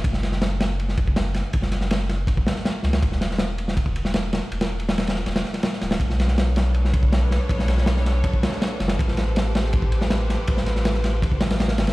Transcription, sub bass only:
X:1
M:4/4
L:1/8
Q:1/4=161
K:Bm
V:1 name="Sub bass" clef=bass
F,,,6- F,,, z | F,,,4 F,,, z2 C,, | E,,,6- E,,, z | E,,,4 E,,, z2 D,,, |
B,,,6- B,,, z | B,,,4 B,,, z2 F,,, | A,,,6- A,,, z | A,,,4 A,,, A,,,2 G,,, |]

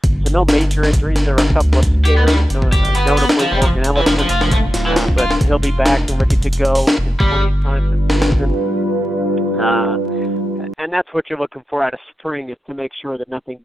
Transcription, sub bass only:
X:1
M:4/4
L:1/16
Q:"Swing 16ths" 1/4=134
K:Gmix
V:1 name="Sub bass" clef=bass
G,,,12- G,,,2 D,,2- | D,,6 G,,,6- G,,, z2 F,,,- | F,,,4 F,,, z F,,,4 D,,,6 | F,,,6 F,,,6- F,,, z F,,, z |
G,,,12 z4 | z16 |]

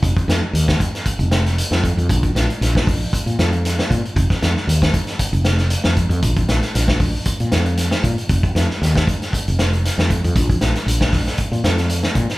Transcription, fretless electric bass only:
X:1
M:4/4
L:1/16
Q:"Swing 16ths" 1/4=116
K:Bbdor
V:1 name="Fretless electric bass" clef=bass
F,,, z F,, z E,,2 z3 F,,,4 F,,2 F,, | B,,,2 B,,, z B,,,4 z B,, F,,4 B,, z | F,,, z F,, z E,,2 z3 F,,,4 F,,2 F,, | B,,,2 B,,, z B,,,4 z B,, F,,4 B,, z |
F,,, z F,, z E,,2 z3 F,,,4 F,,2 F,, | B,,,2 B,,, z B,,,4 z B,, F,,4 B,, z |]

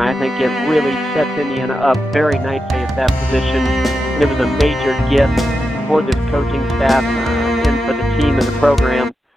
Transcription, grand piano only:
X:1
M:4/4
L:1/16
Q:1/4=79
K:Gphr
V:1 name="Grand piano"
z8 z2 d e f g g2 | [K:Cm] z16 | z16 |]
V:2 name="Grand piano" clef=bass
G,2 G,2 G,2 G,2 G,8 | [K:Cm] C, G, C, G, C, G, C, G, C, G C, E, C,2 C, G, | B, F B, F B, F B, F B, F B, F B, F B, F |]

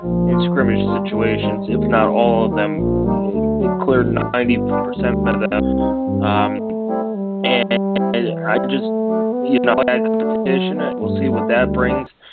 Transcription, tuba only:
X:1
M:2/4
L:1/8
Q:1/4=109
K:Cm
V:1 name="Tuba" clef=bass
B,,,2 G,,,2 | A,,,2 E,,2 | E,,2 B,,,2 | D,,2 =A,,,2 |
G,,,2 D,,2 | C,,2 G,,2 | [K:C] z4 | z4 |
z4 | z4 | G,,2 D,,2 |]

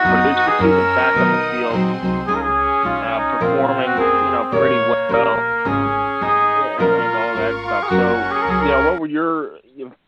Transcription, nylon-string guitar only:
X:1
M:2/4
L:1/8
Q:"Swing" 1/4=107
K:B
V:1 name="Nylon-string guitar"
[F,B,DB] z [F,CEA] z | [B,,D,F,B,DB] z [F,^B,D^B] [F,B,DB] | [K:Db] [D,A,EFA] z [A,EFA] z | [B,,F,B,DFB] z [B,DFB] z |
[B,,E,B,D=GB] z [B,DGB] z | [A,,D,A,DFA] z [A,CEA] z | [B,,F,B,DFB] z [B,DFB] z | [G,DGB] z [G,DGB] z |]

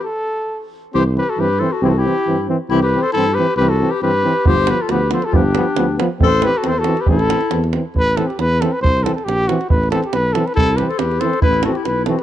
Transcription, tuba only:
X:1
M:2/4
L:1/8
Q:"Swing 16ths" 1/4=137
K:C
V:1 name="Tuba" clef=bass
z4 | C,,2 G,,2 | C,,2 G,,2 | C,,2 G,,2 |
C,,2 G,,2 | G,,,2 D,,2 | G,,,2 D,,2 | A,,,2 E,,2 |
A,,,2 E,,2 | A,,,2 E,,2 | C,,2 _B,,,2 | A,,,2 B,,,2 |
C,,2 E,,2 | A,,,2 B,,,2 |]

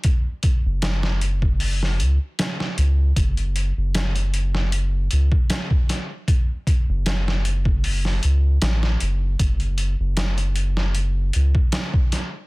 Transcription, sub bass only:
X:1
M:4/4
L:1/16
Q:"Swing 16ths" 1/4=77
K:F#m
V:1 name="Sub bass" clef=bass
z3 F,,,6- F,,, C,, z3 C,,2 | F,,,3 F,,,6- F,,, C,, z4 z | z3 F,,,6- F,,, C,,2 A,,,2 F,,,2 | F,,,3 F,,,6- F,,, C,, z4 z |]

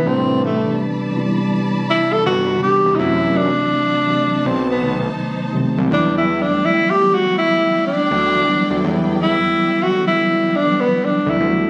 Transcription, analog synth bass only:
X:1
M:4/4
L:1/16
Q:"Swing 16ths" 1/4=82
K:Em
V:1 name="Analog synth bass" clef=bass
A,,,3 z8 z G,,,2 z E,,, | F,,3 z4 z B,,,4 z2 C,, C,, | E,,3 z8 z D,,2 z D,, | E,,3 z8 z2 D,, D,,2 |]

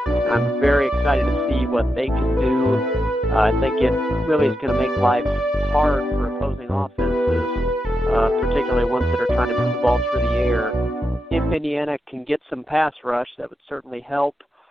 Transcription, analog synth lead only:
X:1
M:4/4
L:1/8
Q:1/4=104
K:Bphr
V:1 name="Analog synth lead"
d2 d4- d z | B3 A2 B2 B | d2 d4- d z | B3 A2 B2 B |
d2 d4- d z |]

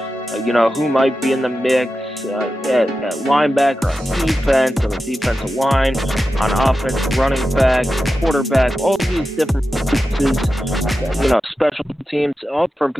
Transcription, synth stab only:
X:1
M:4/4
L:1/16
Q:"Swing 16ths" 1/4=127
K:F#m
V:1 name="Synth stab"
z8 [A,CFG] z [A,CFA] z4 z | z4 [A,CFG] z [A,CFG]2 [A,CFG] z2 [A,CFA] z4 | z16 | z16 |
z16 | z16 |]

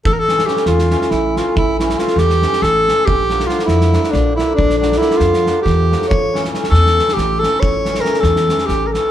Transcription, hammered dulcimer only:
X:1
M:7/8
L:1/8
Q:1/4=139
K:none
V:1 name="Hammered dulcimer" clef=bass
z [^C,E,A,^C] [C,E,A,C] z [C,E,A,C] z [C,E,A,C] | z [^C,E,A,^C] [C,E,A,C] z [C,E,A,C] z [C,E,A,C] | z [D,F,_B,D] [D,F,B,D] z [D,F,B,D] z [D,F,B,D] | z [D,F,_B,D] [D,F,B,D] z [D,F,B,D] z [D,F,B,D] |
z [^C,E,A,^C] [C,E,A,C] z [C,E,A,C] z [C,E,A,C] | z [^C,E,A,^C] [C,E,A,C] z [C,E,A,C] z [C,E,A,C] |]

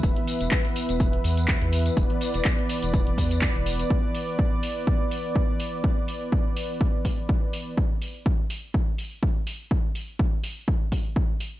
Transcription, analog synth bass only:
X:1
M:4/4
L:1/16
Q:"Swing 16ths" 1/4=124
K:C
V:1 name="Analog synth bass" clef=bass
E,,, z2 E,,, z3 E,,,2 z E,,2 z E,,2 z | E,,, z2 E,,, z3 E,,,2 z E,,2 z E,,,2 z | z16 | z16 |
z16 | z16 |]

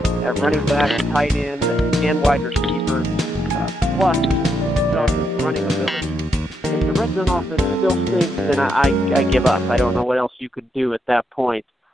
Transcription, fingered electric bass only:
X:1
M:4/4
L:1/16
Q:"Swing 16ths" 1/4=96
K:Bblyd
V:1 name="Fingered electric bass" clef=bass
B,,, z G,, _D,,2 B,, B,,,2 B,,, z B,,2 B,,, z C,, z | F,,, z _E,, _A,,, z F,,, =A,,, z B,,,4 B,,,3 B,, | _E,, z C, G,,2 _E, E,,2 E,, z E,2 E,, z F,, z | G,, z F,, B,, z G,, G,, z _G,,4 G,,3 C,, |]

